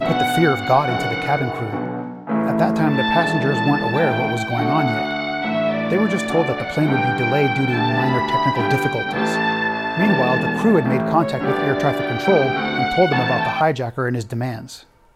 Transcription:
<<
  \new Staff \with { instrumentName = "Violin section" } { \time 4/4 \key g \major \tempo 4 = 106 fis''4 fis''2 r4 | r4 a''4 a''4 g''4 | fis''4. e''8 d''4. fis''8 | g''8 g''4 a''8 b''4 g''4 |
a''4 a''2 r8 cis''8 | d''8 d''8 g''4 fis''4 a''8 g''8 | }
  \new Staff \with { instrumentName = "Grand piano" } { \clef bass \time 4/4 \key g \major <b,, b, d fis b fis'>4. <fis,, fis, d fis b fis'>4. <b,, b, d fis b fis'>8 r8 | <a,, a, cis e a e'>4. <e,, e, cis e a e'>4. <a,, a, cis e a e'>8 r8 | <d, d fis a fis'>4. <a,, a, d fis a fis'>4. <d, d fis a fis'>8 r32 e,32 f,32 fis,32 | <g,, g, d g b g'>4. <d, d g b g'>4. <g,, g, d g b g'>8 r32 fis,,32 g,,32 aes,,32 |
<a,, a, e a cis' g'>4. <e,, e, e a cis' g'>4. <a,, a, e a cis' g'>8 r8 | <d, d g b g'>4. <d, d g b g'>8 <d, d a c' fis'>8 r8 <a,, a, d a c' fis'>8 r8 | }
  \new Staff \with { instrumentName = "Double bass" } { \clef bass \time 4/4 \key g \major b,,4. fis,,4. b,,8 r8 | a,,4. e,,4. a,,8 r8 | d,4. a,,4. d,8 f,,8 | g,,4. d,4. g,,8 g,,8 |
a,,4. e,,4. a,,8 r8 | d,4. d,8 d,8 r8 a,,8 r8 | }
>>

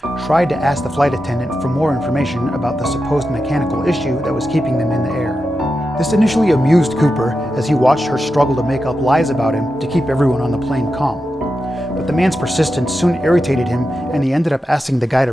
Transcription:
<<
  \new Staff \with { instrumentName = "Grand piano" } { \time 4/4 \key b \dorian \tempo 4 = 85 << { d'''8 r2. r8 | cis'''8 r2. r8 | a''8 r4. <d''' fis''' a'''>2 | a''8 r2. r8 |
b''8 r2. r8 | } \\ { r16 b''16 fis''16 d''16 b''16 d'''16 b''16 d''16 d'''16 b''16 fis''16 d''16 b''16 d'''16 b''16 d''16 | r16 gis''16 e''16 cis''16 gis''16 cis'''16 gis''16 cis''16 cis'''16 gis''16 e''16 cis''16 gis''16 cis'''16 gis''16 cis''16 | r16 fis''16 d''16 a'16 fis''16 a''16 fis''16 a'16 a''16 fis''16 d''16 a'16 fis''16 a''16 fis''16 a'16 | r16 e''16 a'16 cis16 a''16 e''16 a''16 a'16 a''16 e''16 a'16 cis16 a''16 e''16 a''16 a'16 |
r16 fis''16 d''16 b'16 fis''16 b''16 fis''16 b'16 b''16 fis''16 d''16 b'16 fis''16 b''16 fis''16 b'16 | } >> }
  \new Staff \with { instrumentName = "Grand piano" } { \clef bass \time 4/4 \key b \dorian \tuplet 3/2 { b,,4 fis,8 e,8 fis,4 fis,4 fis,8 e,8 fis,4 } | \tuplet 3/2 { cis,4 gis,8 fis,8 gis,4 gis,4 gis,8 fis,8 gis,4 } | \tuplet 3/2 { d,4 a,8 gis,8 a,8 d'8 a,4 a,8 gis,8 a,8 d'8 } | \tuplet 3/2 { cis,4 cis8 b,8 cis4 cis,8 cis4 d'8 cis4 } |
\tuplet 3/2 { b,,4 fis,8 e,8 fis,8 d'8 fis,4 fis,8 e,8 fis,8 d'8 } | }
>>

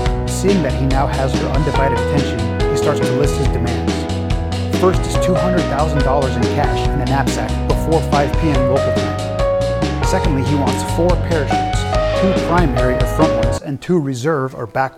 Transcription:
<<
  \new Staff \with { instrumentName = "Upright piano" } { \time 4/4 \key b \major \tempo 4 = 141 fis'8 r2. r8 | ais'8 b'4. gis'4 b'8 gis'8~ | gis'8 r2. r8 | cis''8 dis''4. b'4 gis'8 fis'8~ |
fis'8 r2. r8 | cis''8 dis''4. cis''4. ais'8~ | ais'2. fis''4 | dis''8 cis''4 r8 dis''4 cis''4 | }
  \new Staff \with { instrumentName = "Clean electric guitar" } { \time 4/4 \key b \major <b, b dis' b'>8 b8 dis'8 b8 dis'8 b8 dis'8 b'8 | e8 b8 e'8 b8 e'8 b8 e'8 gis'8 | e8 b8 e'8 b8 e'8 b8 e'8 gis'8 | b,8 b8 dis'8 b8 dis'8 b8 dis'8 b'8 |
b,8 b8 dis'8 b8 dis'8 b8 dis'8 b'8 | fis8 cis'8 fis'8 cis'8 fis'8 cis'8 fis'8 gis'8 | fis8 cis'8 fis'8 cis'8 e'16 fis'16 cis'8 fis'8 gis'8 | gis,8 b8 gis'8 b8 dis'8 gis'8 b8 dis'8 | }
  \new Staff \with { instrumentName = "Picked electric bass" } { \clef bass \time 4/4 \key b \major b,,8 b,,4 cis,8 b,,8 cis,4 dis,8 | e,8 e,4 fis,4 gis,8 b,8 dis,8 | e,8 e,4 fis,8 e,8 fis,4 ais,,8 | b,,8 b,,4 cis,4 dis,8 fis,8 ais,,8 |
b,,8 b,,4 cis,8 b,,8 cis,4 e,,8 | fis,,8 fis,,4 gis,,4 ais,,8 cis,8 e,,8 | fis,,8 fis,,4 gis,,8 fis,,8 gis,,4 fis,,8 | gis,,4. b,,4 gis,,4 fis,,8 | }
  \new DrumStaff \with { instrumentName = "Drums" } \drummode { \time 4/4 <hh bd>8 hh8 <hh sn>8 hh8 <hh bd>8 hh8 <hh sn>8 <hho bd>8 | <hh bd>8 hh8 <hh sn>8 hh8 <hh bd>8 hh8 <hh sn>8 <hho bd>8 | <hh bd>8 <hh sn>8 <hh sn>8 hh8 <hh bd>8 hh8 <hh sn>8 <hho bd>8 | <hh bd>8 <hh sn>8 <hh sn>8 hh8 <hh bd>8 hh8 <hh sn>8 <hho bd>8 |
<hh bd>8 hh8 <hh sn>8 hh8 <hh bd>8 hh8 <hh sn>8 <hho bd>8 | <hh bd>8 <hh sn>8 <hh sn>8 hh8 <hh bd>8 hh8 <hh sn>8 <hho bd>8 | <hh bd>8 <hh sn>8 <hh sn>8 hh8 <hh bd>8 hh8 <hh sn>8 <hho bd>8 | <cymc bd>8 <hh sn>8 <hh sn>8 <hh bd>8 <hh bd>8 <hh bd>8 <hh sn>8 <hh bd>8 | }
>>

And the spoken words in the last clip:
Seeing that he now has her undivided attention, he starts to list his demands. First is $200,000 in cash in a knapsack before 5 p.m. local time. Secondly, he wants four parachutes, two primary or front ones and two reserve or back